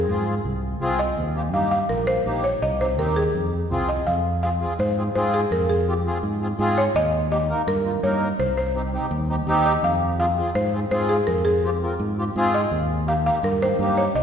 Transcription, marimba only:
0.00 0.59 G#4 medium
0.99 1.55 D#5 medium
1.54 1.62 F5 medium
1.71 1.80 F5 medium
1.89 1.98 A#4 medium
2.07 2.41 C5 medium
2.44 2.63 C#5 medium
2.62 2.79 D#5 medium
2.81 2.99 C5 medium
2.99 3.17 A#4 medium
3.16 3.85 G#4 medium
3.89 3.97 D#5 medium
4.07 4.42 F5 medium
4.43 4.76 F5 medium
4.80 5.14 C5 medium
5.15 5.32 C5 medium
5.34 5.50 G#4 medium
5.52 5.60 A#4 medium
5.69 6.37 G#4 medium
6.78 6.86 C#5 medium
6.96 7.31 D#5 loud
7.32 7.65 D#5 medium
7.68 8.05 A#4 medium
8.03 8.40 C#5 medium
8.40 8.48 C5 medium
8.57 9.25 C5 medium
9.66 9.74 D#5 medium
9.84 10.19 F5 medium
10.20 10.53 F5 medium
10.55 10.89 C5 medium
10.91 11.10 C5 medium
11.09 11.17 G#4 medium
11.27 11.35 A#4 medium
11.45 12.13 G#4 medium
12.54 13.10 D#5 medium
13.08 13.16 F5 medium
13.26 13.43 F5 medium
13.44 13.62 A#4 medium
13.62 13.95 C5 loud
13.97 14.14 C#5 medium
14.16 14.23 D#5 medium

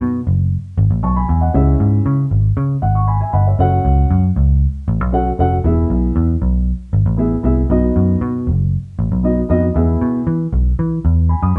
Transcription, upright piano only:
0.00 0.22 B2 medium
1.03 1.15 A5 medium
1.03 1.15 C#6 medium
1.16 1.27 G#5 medium
1.16 1.28 B5 medium
1.28 1.41 G#5 medium
1.41 1.66 D#5 medium
1.41 1.66 F#5 medium
1.54 2.27 C#3 medium
1.54 2.14 C#4 medium
1.54 2.14 E4 medium
1.54 2.14 G#4 medium
1.54 2.15 E5 medium
2.82 3.06 F#5 medium
2.95 3.07 C#6 medium
3.08 3.19 G#5 medium
3.08 3.20 B5 medium
3.21 3.33 E5 medium
3.21 3.33 G#5 medium
3.33 3.46 D#5 soft
3.33 3.45 F#5 medium
3.33 3.57 B5 medium
3.47 3.71 C#5 soft
3.47 3.71 E5 medium
3.59 4.19 C#4 medium
3.59 4.19 F#4 medium
3.59 4.19 A4 medium
3.59 4.20 F#5 medium
5.12 5.28 C#4 medium
5.12 5.28 F#4 medium
5.12 5.28 A4 medium
5.12 5.28 F#5 medium
5.38 5.54 C#4 medium
5.38 5.54 F#4 medium
5.38 5.54 A4 medium
5.38 5.54 F#5 medium
5.64 6.38 E3 medium
5.64 6.24 B3 medium
5.64 6.24 E4 medium
5.64 6.25 G#4 medium
5.64 6.25 E5 medium
7.17 7.33 B3 medium
7.17 7.33 E4 medium
7.17 7.34 G#4 medium
7.17 7.34 E5 medium
7.43 7.59 B3 medium
7.43 7.59 E4 medium
7.43 7.59 G#4 medium
7.43 7.60 E5 medium
7.70 8.43 B2 medium
7.70 8.30 B3 medium
7.70 8.30 D#4 medium
7.70 8.30 F#4 medium
7.70 8.31 D#5 medium
9.23 9.39 B3 medium
9.23 9.39 D#4 medium
9.23 9.39 F#4 medium
9.23 9.39 D#5 medium
9.49 9.64 B3 medium
9.49 9.65 D#4 medium
9.49 9.65 F#4 medium
9.49 9.65 D#5 medium
9.74 10.48 E3 medium
9.74 10.35 B3 medium
9.74 10.35 E4 medium
9.74 10.35 G#4 medium
9.74 10.36 E5 medium
11.29 11.42 G#5 medium
11.29 11.41 B5 medium
11.43 11.55 B5 medium
11.43 11.55 D#6 medium
11.56 11.59 C#6 medium

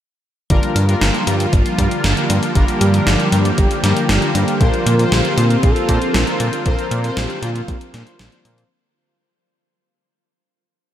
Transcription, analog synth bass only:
0.50 0.60 G1 loud
0.76 0.95 G2 medium
1.01 1.11 G1 medium
1.27 1.46 G2 loud
1.53 1.62 G1 medium
1.78 1.88 G2 medium
2.04 2.14 G1 loud
2.30 2.39 G2 medium
2.55 2.65 G1 loud
2.81 3.00 G2 medium
3.07 3.16 G1 medium
3.32 3.52 G2 loud
3.58 3.68 G1 medium
3.83 3.93 G2 loud
4.09 4.19 G1 loud
4.35 4.44 G2 medium
4.61 4.70 A#1 loud
4.86 5.05 A#2 medium
5.12 5.21 A#1 loud
5.38 5.57 A#2 loud
5.63 5.73 A#1 medium
5.89 5.98 A#2 loud
6.14 6.24 A#1 medium
6.40 6.50 A#2 medium
6.66 6.75 A#1 loud
6.91 7.10 A#2 loud
7.17 7.26 A#1 loud
7.42 7.62 A#2 loud
7.68 7.78 A#1 medium
7.94 8.03 A#2 loud
8.20 8.29 A#1 medium
8.45 8.64 A#2 loud

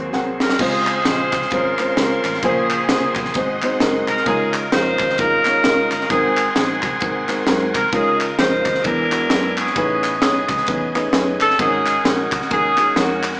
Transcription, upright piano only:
0.13 0.49 C4 medium
0.13 0.49 G#4 medium
0.13 0.49 A#4 medium
0.13 0.49 F#5 loud
0.60 1.04 C#3 medium
0.60 0.95 G#3 loud
0.60 0.95 C4 medium
0.60 0.95 F4 medium
0.60 0.95 C5 loud
1.05 1.41 C#3 medium
1.05 1.41 G#3 medium
1.05 1.41 C4 medium
1.05 1.41 F4 medium
1.51 1.71 G#3 medium
1.51 1.71 C4 medium
1.51 1.71 C#4 medium
1.51 1.71 F4 medium
1.51 1.71 C5 medium
1.79 1.92 G#3 medium
1.79 1.92 C4 medium
1.79 1.92 C#4 medium
1.79 1.92 F4 medium
1.79 1.93 C5 medium
1.97 2.33 G#3 medium
1.97 2.33 C4 medium
1.97 2.33 C#4 medium
1.97 2.33 F4 medium
1.97 2.33 A#4 medium
2.43 3.13 A#2 medium
2.43 2.79 C#3 medium
2.43 2.78 A#3 medium
2.43 2.79 F4 medium
2.43 2.79 G#4 medium
2.43 2.79 C5 loud
2.89 3.24 C#3 medium
2.89 3.24 A#3 medium
2.89 3.24 F4 medium
2.89 3.25 G#4 medium
2.89 3.24 C5 medium
3.35 4.04 G#2 medium
3.35 3.54 G#3 medium
3.35 3.55 C4 medium
3.35 3.54 D#4 medium
3.35 3.55 F#4 medium
3.35 3.55 C5 medium
3.63 3.76 G#3 medium
3.63 3.76 C4 medium
3.63 3.76 D#4 medium
3.63 3.76 F#4 medium
3.63 3.76 C5 loud
3.81 4.16 G#3 loud
3.81 4.16 C4 medium
3.81 4.16 D#4 medium
3.81 4.16 F#4 medium
3.81 4.16 A#4 loud
4.26 4.96 C#3 medium
4.26 4.62 G#3 loud
4.26 4.62 C#4 medium
4.26 4.62 D#4 medium
4.26 4.62 F4 medium
4.26 4.62 A#4 loud
4.72 5.07 G#3 medium
4.72 5.07 C#4 medium
4.72 5.07 D#4 medium
4.72 5.08 F4 medium
4.72 5.08 A#4 medium
5.18 5.38 G#3 medium
5.18 5.38 C#4 medium
5.18 5.38 D#4 medium
5.18 5.38 F4 medium
5.18 5.38 A#4 medium
5.45 5.59 G#3 medium
5.45 5.59 C#4 medium
5.45 5.59 D#4 medium
5.45 5.59 F4 medium
5.45 5.59 C#5 medium
5.64 5.99 G#3 medium
5.64 6.00 C#4 medium
5.64 6.00 D#4 medium
5.64 6.00 F4 medium
5.64 6.00 A#4 loud
6.10 6.79 G#2 medium
6.10 6.45 G#3 loud
6.10 6.45 C4 medium
6.10 6.45 D#4 medium
6.10 6.45 F#4 medium
6.10 6.45 A#4 loud
6.56 6.91 G#3 medium
6.56 6.91 C4 medium
6.56 6.91 D#4 medium
6.56 6.91 F#4 medium
6.56 6.91 G#4 medium
7.01 7.21 G#3 medium
7.01 7.21 C4 medium
7.01 7.21 D#4 medium
7.01 7.21 F#4 medium
7.01 7.21 A#4 medium
7.28 7.42 G#3 medium
7.28 7.42 C4 medium
7.28 7.42 D#4 medium
7.28 7.42 F#4 medium
7.28 7.42 A#4 loud
7.47 7.82 G#3 loud
7.47 7.82 C4 medium
7.47 7.82 D#4 loud
7.47 7.82 F#4 medium
7.47 7.83 A#4 loud
7.92 8.62 C#3 medium
7.92 8.28 G#3 medium
7.92 8.28 C#4 medium
7.92 8.28 D#4 medium
7.92 8.28 F4 medium
7.92 8.28 A#4 loud
8.38 8.74 G#3 medium
8.38 8.74 C#4 medium
8.38 8.74 D#4 medium
8.38 8.74 F4 medium
8.38 8.74 A#4 medium
8.84 9.53 E3 medium
8.84 9.04 G#3 medium
8.84 9.04 B3 medium
8.84 9.04 D4 medium
8.84 9.04 E4 medium
8.84 9.04 B4 medium
9.11 9.25 G#3 medium
9.11 9.25 B3 medium
9.11 9.25 D4 medium
9.11 9.25 E4 medium
9.11 9.25 F#4 medium
9.30 9.65 G#3 medium
9.30 9.65 B3 medium
9.30 9.66 D4 medium
9.30 9.66 E4 medium
9.30 9.66 B4 medium
9.77 10.45 A2 medium
9.77 10.11 A3 loud
9.77 10.12 C#4 medium
9.77 10.12 D#4 medium
9.77 10.11 G#4 medium
9.77 10.12 B4 loud
10.22 10.57 A3 medium
10.22 10.57 C#4 medium
10.22 10.57 D#4 medium
10.22 10.57 G#4 medium
10.22 10.57 C#5 medium
10.67 10.87 A3 medium
10.67 10.87 C#4 medium
10.67 10.87 D#4 medium
10.67 10.87 G#4 medium
10.67 10.87 B4 medium
10.95 11.08 A3 medium
10.95 11.08 C#4 medium
10.95 11.08 D#4 medium
10.95 11.08 G#4 medium
10.95 11.08 B4 medium
11.13 11.48 A3 loud
11.13 11.48 C#4 medium
11.13 11.48 D#4 medium
11.13 11.48 G#4 medium
11.13 11.48 B4 loud
11.58 12.28 G#2 medium
11.58 11.94 G#3 loud
11.58 11.65 C4 medium
11.58 11.94 D#4 medium
11.58 11.94 F#4 loud
11.58 11.94 A#4 loud
11.64 11.97 C#4 loud
12.04 12.40 G#3 medium
12.04 12.11 C4 medium
12.04 12.40 D#4 medium
12.04 12.40 F#4 medium
12.04 12.40 A#4 medium
12.10 12.42 C#4 medium
12.50 12.70 G#3 medium
12.50 12.70 C#4 medium
12.50 12.70 D#4 medium
12.50 12.70 F#4 medium
12.50 12.70 A#4 medium
12.77 12.90 G#3 medium
12.77 12.91 C#4 medium
12.77 12.91 D#4 medium
12.77 12.91 F#4 medium
12.77 12.91 G#4 medium
12.96 13.31 G#3 medium
12.96 13.31 C#4 medium
12.96 13.31 D#4 medium
12.96 13.31 F#4 medium
12.96 13.32 A#4 medium

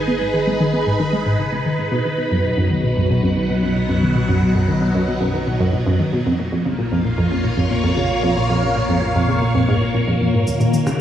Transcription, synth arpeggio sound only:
0.08 0.20 B3 medium
0.21 0.29 G#2 medium
0.34 0.42 D#3 medium
0.47 0.55 G#3 medium
0.60 0.72 D#3 loud
0.74 0.85 B3 medium
0.87 0.95 G#2 medium
1.00 1.08 D#3 loud
1.13 1.21 G#3 medium
1.26 1.34 G#2 loud
1.39 1.47 C#3 medium
1.53 1.60 C#3 medium
1.66 1.74 D#3 medium
1.79 1.91 G#2 medium
1.92 1.97 B2 medium
2.05 2.17 D#3 medium
2.18 2.26 B2 medium
2.31 2.39 F#2 loud
2.45 2.52 B2 medium
2.58 2.70 F#2 loud
2.71 2.83 D#3 medium
2.84 2.92 B2 medium
2.97 3.05 F#2 loud
3.10 3.18 B2 medium
3.23 3.35 F#2 loud
3.36 3.48 D#3 medium
3.50 3.58 B2 medium
3.63 3.71 F#2 loud
3.76 3.84 B2 medium
3.89 4.01 F#2 medium
4.02 4.14 D#3 medium
4.16 4.24 B2 medium
4.29 4.37 F#2 loud
4.42 4.50 B2 medium
4.55 4.67 F#2 loud
4.68 4.80 D#3 medium
4.81 4.89 B2 medium
4.95 5.03 F#2 loud
5.08 5.16 B2 medium
5.21 5.33 F#2 loud
5.34 5.46 D#3 medium
5.47 5.55 B2 medium
5.60 5.68 F#2 medium
5.73 5.81 B2 medium
5.87 5.98 F#2 loud
6.00 6.12 D#3 medium
6.13 6.21 B2 medium
6.26 6.34 F2 medium
6.39 6.47 A#2 medium
6.52 6.64 F2 medium
6.65 6.77 C#3 medium
6.79 6.87 A#2 medium
6.92 7.00 F2 loud
7.05 7.13 A#2 medium
7.18 7.30 F2 loud
7.31 7.43 C#3 medium
7.44 7.52 A#2 medium
7.58 7.66 F2 loud
7.70 7.79 A#2 medium
7.84 7.96 F2 medium
7.97 8.09 C#3 medium
8.10 8.18 A#2 medium
8.23 8.31 F2 loud
8.36 8.44 A#2 medium
8.50 8.62 F2 loud
8.63 8.75 C#3 medium
8.76 8.84 A#2 medium
8.89 8.97 F2 loud
9.02 9.10 A#2 medium
9.15 9.27 F2 loud
9.29 9.41 C#3 medium
9.42 9.50 A#2 medium
9.55 9.63 F2 loud
9.68 9.73 G#2 loud
9.81 9.93 A#2 medium
9.95 10.02 A#2 medium
10.08 10.16 F2 medium
10.21 10.33 F2 medium
10.34 10.39 G#2 medium
10.47 10.55 D#2 medium
10.61 10.68 A#2 medium
10.74 10.81 D#3 medium
10.87 10.99 C#3 medium

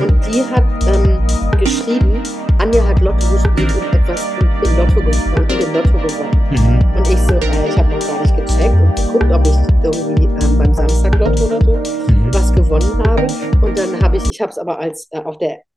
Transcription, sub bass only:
0.09 0.17 C2 loud
0.81 1.35 A#1 loud
1.41 1.49 G1 medium
2.01 2.09 C2 loud
2.73 3.70 A#1 loud
3.69 3.77 G1 loud
3.93 4.01 C2 loud
4.65 5.19 A#1 loud
5.25 5.33 G1 medium
5.85 5.93 C2 loud
6.57 7.54 A#1 loud
7.53 7.61 G1 loud
7.77 7.85 C2 loud
8.49 8.72 A#1 loud
8.73 8.89 F2 medium
8.97 9.05 G1 medium
9.21 9.63 C2 loud
9.69 9.77 C2 loud
10.41 11.38 A#1 loud
11.37 11.45 G1 loud
11.61 11.69 C2 loud
12.33 12.87 A#1 medium
12.93 13.01 G1 medium
13.53 13.61 C2 loud
14.25 14.30 A#1 loud

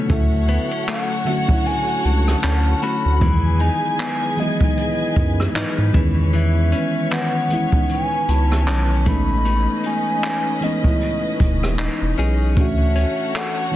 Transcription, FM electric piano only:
0.00 0.12 C#3 medium
0.00 0.09 F#3 medium
0.00 0.10 A3 medium
0.00 0.11 B3 medium
0.00 0.12 E4 medium
0.00 0.12 F#4 medium
0.08 1.03 D3 medium
0.08 1.04 F#3 medium
0.08 1.05 A3 medium
0.08 1.05 C#4 medium
0.13 1.06 E4 medium
1.25 1.44 D3 medium
1.25 1.44 F#3 medium
1.25 1.45 A3 medium
1.25 1.45 C#4 medium
1.29 1.46 F#4 medium
1.47 2.71 F#3 medium
1.47 2.71 A3 medium
1.47 2.72 C#4 medium
1.47 2.70 D4 medium
1.52 2.73 E4 medium
3.20 4.15 E3 medium
3.20 4.16 F#3 medium
3.20 4.16 G#3 medium
3.20 4.17 B3 medium
3.24 4.17 D#3 medium
4.37 4.55 E3 medium
4.37 4.56 F#3 medium
4.37 4.57 G#3 medium
4.37 4.57 B3 medium
4.42 4.58 E4 medium
4.59 5.82 E3 medium
4.59 5.83 F#3 medium
4.59 5.83 G#3 medium
4.59 5.84 B3 medium
4.64 5.84 D#4 medium
5.93 7.20 E3 loud
5.93 7.20 G#3 medium
5.93 7.21 B3 medium
5.93 7.21 C#4 medium
5.98 7.22 D#3 loud
7.49 7.67 E3 medium
7.49 7.68 G#3 medium
7.49 7.68 B3 medium
7.49 7.69 C#4 medium
7.53 7.70 E4 medium
7.71 8.94 E3 medium
7.71 8.95 G#3 medium
7.71 8.95 B3 medium
7.71 8.96 C#4 medium
7.76 8.96 D#4 medium
9.05 10.31 E3 medium
9.05 10.32 G#3 medium
9.05 10.33 B3 medium
9.05 10.33 C#4 medium
9.10 10.34 D#4 medium
10.61 10.79 E3 medium
10.61 10.80 G#3 medium
10.61 10.80 B3 medium
10.61 10.81 C#4 medium
10.65 10.82 D#4 medium
10.83 12.06 E3 medium
10.83 12.06 G#3 medium
10.83 12.07 B3 medium
10.83 12.07 C#4 medium
10.88 12.08 E4 medium
12.55 13.50 E3 medium
12.55 13.51 A3 medium
12.55 13.52 C#4 medium
12.55 13.52 D4 medium
12.60 13.53 F#4 medium
13.71 13.75 E3 medium

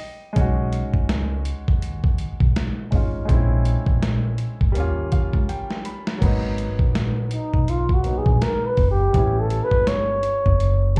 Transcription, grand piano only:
0.00 0.30 B3 medium
0.00 0.31 C#4 medium
0.00 0.33 E4 medium
0.00 0.34 G4 medium
0.00 0.33 D#5 medium
0.33 2.87 G#3 medium
0.33 2.88 C#4 medium
0.38 2.89 D#4 medium
0.38 2.90 F#4 medium
2.91 3.24 G#3 medium
2.91 3.29 C#4 medium
2.91 3.29 D#4 soft
2.95 3.30 F4 medium
3.25 4.70 G#3 medium
3.25 4.72 C4 medium
3.30 4.73 C#4 medium
3.30 4.74 E4 medium
4.72 6.17 G3 medium
4.72 6.18 A#3 medium
4.77 6.19 C#4 medium
4.77 6.21 F4 medium
5.12 5.46 F5 medium
5.49 5.83 G5 medium
5.85 6.19 B5 medium
6.18 7.99 F#3 medium
6.18 8.00 A#3 medium
6.23 8.02 B3 medium
6.23 8.03 D#4 medium
8.03 9.13 F#3 soft
8.03 9.14 A#3 soft
8.03 9.11 B3 soft
8.03 9.15 D#4 soft
9.10 10.91 G3 medium
9.10 10.93 B3 medium
9.15 10.94 C#4 medium
9.15 10.95 E4 medium
10.96 10.99 G3 medium

